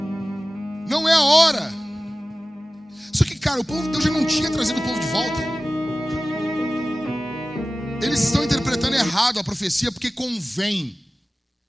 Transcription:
Already playing: grand piano G#2 D#3 G#3 B3, cello G3
0.55 cello G#3
3.69 grand piano B1, cello D#4
3.94 grand piano B2
4.18 grand piano D#3
4.41 grand piano G#3
4.66 grand piano B3, cello E4
4.90 grand piano G#3
5.14 grand piano D#3
5.39 grand piano B2
5.63 grand piano D#3, cello D#4
5.87 grand piano B2
6.11 grand piano D#3
6.35 grand piano G#3
6.59 grand piano B3
6.82 grand piano G#3
7.07 grand piano B2, cello B3
7.31 grand piano D#3
7.56 grand piano C#2, cello A#3
7.79 grand piano C#3
8.03 grand piano E3
8.27 grand piano A#3
8.50 grand piano E3
8.74 grand piano A#3
8.97 grand piano E3, cello D#4

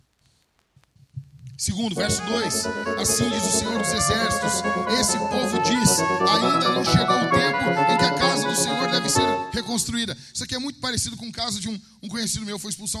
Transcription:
1.96 bassoon F#2, french horn A3, oboe F#4, flute F#5
2.08 bassoon F#2, french horn G#3
2.19 oboe G#4, flute G#5
2.30 bassoon F#2, french horn A3
2.41 bassoon F#2, french horn G#3, oboe A4, flute A5
2.53 bassoon F#2, french horn A3
2.63 bassoon F#2, french horn A3, oboe B4, flute B5
2.75 bassoon F#2, french horn G#3
2.85 bassoon F#2, french horn A3, clarinet A4, oboe C#5, flute C#6
2.97 bassoon F#2, french horn G#3
3.08 bassoon F#2, french horn A3, oboe G#4, flute G#5
3.20 bassoon F#2, french horn A3
3.31 bassoon F#2, french horn G#3, oboe A4, clarinet C#5, flute A5
3.42 bassoon F#2, french horn A3
3.53 bassoon F#2, french horn A3
3.64 bassoon F#2, french horn G#3, oboe B4, flute B5
3.75 bassoon F2, french horn G#3, oboe C#5, clarinet F5, flute C#6
3.87 bassoon F2, french horn F#3
3.97 oboe D5, flute D6
4.09 bassoon F2, french horn G#3
4.19 bassoon F2, french horn F#3, oboe C#5, flute C#6
4.31 bassoon F2, french horn G#3
4.41 bassoon F2, french horn G#3, oboe B4, flute B5
4.53 bassoon F2, french horn F#3
4.64 bassoon F2, french horn G#3, oboe C#5, flute C#6
4.75 bassoon F2, french horn F#3
4.86 bassoon F2, french horn G#3, oboe B4, flute B5
4.97 bassoon F2, french horn G#3
5.09 bassoon F2, french horn F#3, oboe A4, clarinet C#5, flute A5
5.20 bassoon F2, french horn G#3
5.31 bassoon F2, french horn G#3, oboe G#4, flute G#5
5.42 bassoon F2, french horn F#3
5.52 bassoon F#2, french horn F#3, oboe A4, flute A5, clarinet A5
5.64 bassoon F#2, french horn E3
5.75 oboe B4, flute B5
5.86 bassoon F#2, french horn F#3
5.97 bassoon F#2, french horn E3, oboe C#5, flute C#6
6.09 bassoon F#2, french horn F#3
6.19 bassoon F#2, french horn F#3, oboe D5, flute D6
6.31 bassoon F#2, french horn E3
6.42 bassoon B2, french horn F#3, oboe E5, clarinet G#5, flute E6
6.53 bassoon B2, french horn E3
6.64 bassoon B2, french horn F#3, oboe D5, flute D6
6.76 bassoon B2, french horn F#3
6.86 bassoon B2, french horn E3, oboe E5, clarinet F#5, flute E6
6.98 bassoon B2, french horn F#3
7.08 bassoon B2, french horn F#3, oboe D5, flute D6
7.20 bassoon B2, french horn E3
7.31 bassoon C#3, french horn F3, oboe C#5, clarinet F5, flute C#6
7.43 bassoon C#3, french horn D3
7.53 oboe B4, flute B5
7.65 bassoon C#3, french horn F3
7.76 bassoon C#3, french horn D3, oboe A4, flute A5
7.87 bassoon C#3, french horn F3
7.98 bassoon C#3, french horn F3, oboe B4, flute B5
8.11 bassoon C#3, french horn D3
8.21 bassoon C#3, french horn F3, oboe C#5, clarinet G#5, flute C#6
8.34 bassoon C#3, french horn D3
8.44 bassoon C#3, french horn F3, oboe B4, flute B5
8.57 bassoon C#3, french horn F3
8.68 bassoon C#3, french horn D3, oboe G#4, clarinet F5, flute G#5
8.80 bassoon C#3, french horn F3
8.91 bassoon C#3, french horn F3
9.03 bassoon C#3, french horn D3
9.15 bassoon F#2, french horn C#4, clarinet F#4, oboe A4, flute A5

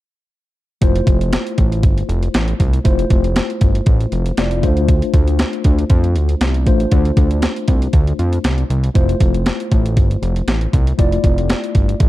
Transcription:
0.81 analog synth bass F1, tine electric piano A3 E4 F4 C5, kick, closed hi-hat
0.96 closed hi-hat
1.07 analog synth bass F1, kick, closed hi-hat
1.21 closed hi-hat
1.33 snare, closed hi-hat
1.47 closed hi-hat
1.58 analog synth bass A1, kick, closed hi-hat
1.72 closed hi-hat
1.83 analog synth bass G1, kick, closed hi-hat
1.98 closed hi-hat
2.09 analog synth bass F1, closed hi-hat
2.23 closed hi-hat
2.34 analog synth bass A1, snare, closed hi-hat
2.48 closed hi-hat
2.60 analog synth bass C2, kick, closed hi-hat
2.73 closed hi-hat
2.84 analog synth bass F1, tine electric piano A3 E4 F4 C5, kick, closed hi-hat
2.99 closed hi-hat
3.10 analog synth bass F1, kick, closed hi-hat
3.24 closed hi-hat
3.36 snare, closed hi-hat
3.50 closed hi-hat
3.61 analog synth bass G1, kick, closed hi-hat
3.75 closed hi-hat
3.86 analog synth bass A1, kick, closed hi-hat
4.01 closed hi-hat
4.12 analog synth bass F1, closed hi-hat
4.26 closed hi-hat
4.37 analog synth bass F1, tine electric piano A3 E4 F4 D5, snare, closed hi-hat
4.51 closed hi-hat
4.62 analog synth bass D2, tine electric piano A3 D4 F4 C5, kick, closed hi-hat
4.77 closed hi-hat
4.88 kick, closed hi-hat
5.02 closed hi-hat
5.14 analog synth bass D2, kick, closed hi-hat
5.28 closed hi-hat
5.39 snare, closed hi-hat
5.53 closed hi-hat
5.64 analog synth bass D2, kick, closed hi-hat
5.79 closed hi-hat
5.90 analog synth bass F2, kick, closed hi-hat
6.04 closed hi-hat
6.16 analog synth bass D2, closed hi-hat
6.29 closed hi-hat
6.41 analog synth bass C2, snare, closed hi-hat
6.54 closed hi-hat
6.66 analog synth bass A1, tine electric piano A3 D4 F4 C5, kick, closed hi-hat
6.80 closed hi-hat
6.92 analog synth bass D2, kick, closed hi-hat
7.05 closed hi-hat
7.17 analog synth bass D2, kick, closed hi-hat
7.31 closed hi-hat
7.42 snare, closed hi-hat
7.56 closed hi-hat
7.68 analog synth bass C2, kick, closed hi-hat
7.82 closed hi-hat
7.93 analog synth bass D2, kick, closed hi-hat
8.07 closed hi-hat
8.19 analog synth bass F2, closed hi-hat
8.33 closed hi-hat
8.44 analog synth bass C2, snare, closed hi-hat
8.58 closed hi-hat
8.70 analog synth bass C2, closed hi-hat
8.84 closed hi-hat
8.94 analog synth bass F1, tine electric piano A3 E4 F4 C5, kick, closed hi-hat
9.09 closed hi-hat
9.20 analog synth bass F1, kick, closed hi-hat
9.34 closed hi-hat
9.46 snare, closed hi-hat
9.60 closed hi-hat
9.71 analog synth bass A1, kick, closed hi-hat
9.86 closed hi-hat
9.97 analog synth bass G1, kick, closed hi-hat
10.11 closed hi-hat
10.22 analog synth bass F1, closed hi-hat
10.36 closed hi-hat
10.48 analog synth bass A1, snare, closed hi-hat
10.61 closed hi-hat
10.73 analog synth bass C2, kick, closed hi-hat
10.87 closed hi-hat
10.98 analog synth bass F1, tine electric piano A3 E4 F4 D5, kick, closed hi-hat
11.12 closed hi-hat
11.24 analog synth bass F1, kick, closed hi-hat
11.38 closed hi-hat
11.50 snare, closed hi-hat
11.64 closed hi-hat
11.75 analog synth bass G1, kick, closed hi-hat
11.89 closed hi-hat
12.00 analog synth bass A1, kick, closed hi-hat

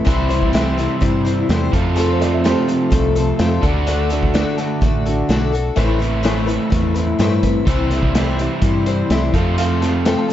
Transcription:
0.05 fingered electric bass C2, twelve-string acoustic guitar C3 E3 G3 C4 E4 C5, kick, closed hi-hat
0.29 twelve-string acoustic guitar G3 C4 E4 C5, closed hi-hat
0.43 kick
0.53 twelve-string acoustic guitar C3 E3 G3 C4 E4 C5, snare, closed hi-hat
0.78 twelve-string acoustic guitar G3 C4 E4 C5, snare, closed hi-hat
1.00 fingered electric bass G2, twelve-string acoustic guitar G3 C4 E4 C5, kick, closed hi-hat
1.25 twelve-string acoustic guitar G3 C4 E4 C5, closed hi-hat
1.49 fingered electric bass E2, twelve-string acoustic guitar C3 E3 G3 C4 E4 C5, snare, closed hi-hat
1.72 overdriven electric guitar F2 C3 F3 A3, fingered electric bass F2, twelve-string acoustic guitar F4 A4, kick, closed hi-hat
1.76 twelve-string acoustic guitar C4
1.95 twelve-string acoustic guitar F3 A3 C4 F4 A4, upright piano G#4, closed hi-hat
2.00 upright piano A4
2.10 upright piano C5
2.20 twelve-string acoustic guitar C4 F4 A4, upright piano D5, snare, closed hi-hat
2.33 upright piano E5
2.44 twelve-string acoustic guitar F3 A3 C4 F4 A4, upright piano G4 C5, snare, closed hi-hat
2.68 twelve-string acoustic guitar C4 F4 A4, closed hi-hat
2.91 fingered electric bass C2, twelve-string acoustic guitar A3 C4 F4 A4, kick, closed hi-hat
3.15 twelve-string acoustic guitar C4 F4 A4, closed hi-hat
3.39 fingered electric bass F2, twelve-string acoustic guitar F3 A3 C4 F4 A4, snare, closed hi-hat
3.62 fingered electric bass D2, overdriven electric guitar D3 A3, twelve-string acoustic guitar F#4 A4, kick, closed hi-hat
3.66 twelve-string acoustic guitar D4
3.87 twelve-string acoustic guitar D3 A3 D4 F#4 A4, closed hi-hat
4.09 twelve-string acoustic guitar D4 F#4 A4, closed hi-hat
4.23 kick
4.34 twelve-string acoustic guitar D3 A3 D4 F#4 A4, snare, closed hi-hat
4.58 twelve-string acoustic guitar D4 F#4 A4, snare, closed hi-hat
4.81 fingered electric bass A1, twelve-string acoustic guitar A3 D4 F#4 A4, kick, closed hi-hat
5.06 twelve-string acoustic guitar D4 F#4 A4, closed hi-hat
5.29 fingered electric bass B1, twelve-string acoustic guitar D3 A3 D4 F#4 A4, snare, closed hi-hat
5.52 twelve-string acoustic guitar D4 F#4 A4, closed hi-hat
5.76 fingered electric bass A1, twelve-string acoustic guitar A2 E3 A3 C4 E4 B4, kick, closed hi-hat
5.99 twelve-string acoustic guitar A3 C4 E4 B4, closed hi-hat
6.23 twelve-string acoustic guitar A2 E3 A3 C4 E4 B4, snare, closed hi-hat
6.46 twelve-string acoustic guitar A3 C4 E4 B4, closed hi-hat
6.70 fingered electric bass E2, twelve-string acoustic guitar A3 C4 E4 B4, kick, closed hi-hat
6.94 twelve-string acoustic guitar A3 C4 E4 B4, closed hi-hat
7.19 fingered electric bass G2, twelve-string acoustic guitar A2 E3 A3 C4 E4 B4, snare, closed hi-hat
7.43 twelve-string acoustic guitar A3 C4 E4 B4, kick, closed hi-hat
7.67 fingered electric bass C2, twelve-string acoustic guitar C3 E3 G3 C4 E4 C5, kick, closed hi-hat
7.90 twelve-string acoustic guitar G3 C4 E4 C5, snare, closed hi-hat
8.03 kick
8.15 twelve-string acoustic guitar C3 E3 G3 C4 E4 C5, snare, closed hi-hat
8.38 twelve-string acoustic guitar G3 C4 E4 C5, closed hi-hat
8.62 fingered electric bass G2, twelve-string acoustic guitar G3 C4 E4 C5, kick, closed hi-hat
8.86 twelve-string acoustic guitar G3 C4 E4 C5, closed hi-hat
9.10 fingered electric bass C2, twelve-string acoustic guitar C3 E3 G3 C4 E4 C5, snare, closed hi-hat
9.33 overdriven electric guitar F2 C3 F3 A3, fingered electric bass F2, twelve-string acoustic guitar F4 A4, kick, closed hi-hat
9.38 twelve-string acoustic guitar C4
9.58 twelve-string acoustic guitar F3 A3 C4 F4 A4, upright piano F5, closed hi-hat
9.82 twelve-string acoustic guitar C4 F4 A4, snare, closed hi-hat
10.05 twelve-string acoustic guitar F3 A3 C4 F4 A4, upright piano G5, snare, closed hi-hat
10.18 upright piano A5
10.28 twelve-string acoustic guitar A4

